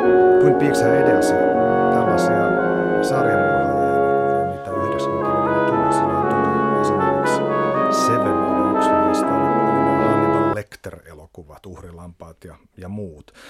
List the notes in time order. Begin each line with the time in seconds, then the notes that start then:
0.03 A#1 F#4 A#4 C#5 F#5
0.52 C#4 A#4 C#5 F#5
1.03 D#4
1.38 C#4
1.54 F#1 A#3 A#4 C#5 F#5
2.06 G#1 F3 G#4 C#5 F5
2.45 F#3
2.58 F3 G#4 C5 F#5
2.94 D#3
3.10 C#2 D#3 G#4 C#5 F5
3.64 C#3 G#4 C#5 F5
4.70 C#2 G#3 E4 C#5
5.21 D#4 E4 G#4
5.46 B4
5.72 B3 C#4 A4
6.06 G#4
6.23 A3 C#4 F#4
6.73 G#3 D#4
6.98 F#3 C#4 A4
7.24 A3 D#4 B4
7.49 C#5
7.73 C2 G#3 D#4 D#5
7.99 C4
8.23 G#3 C4 E4 G#4
8.49 D#4 E4
8.74 D#4 A4
9.08 G#4
9.23 C#2 G#3 C#4 E4
9.49 A3 B3
9.74 B3 C#4
9.98 A3 D#4
10.23 G#3 C#4 E4
10.49 F#4